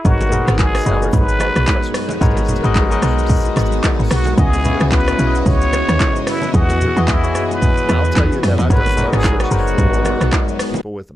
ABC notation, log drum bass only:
X:1
M:4/4
L:1/16
Q:"Swing 16ths" 1/4=111
K:G#m
V:1 name="Log drum bass" clef=bass
G,,,3 G,,,3 F,,,2 G,,,3 B,,, z4 | G,,,3 G,,,3 B,,,4 G,,,2 z G,,, B,,,2 | C,,3 C,,3 B,,,2 C,,3 D,, z4 | E,,3 E,,3 F,,4 E,,2 E,, z F,, E,, |
G,,,3 G,,,3 F,,,2 G,,,3 B,,, z4 |]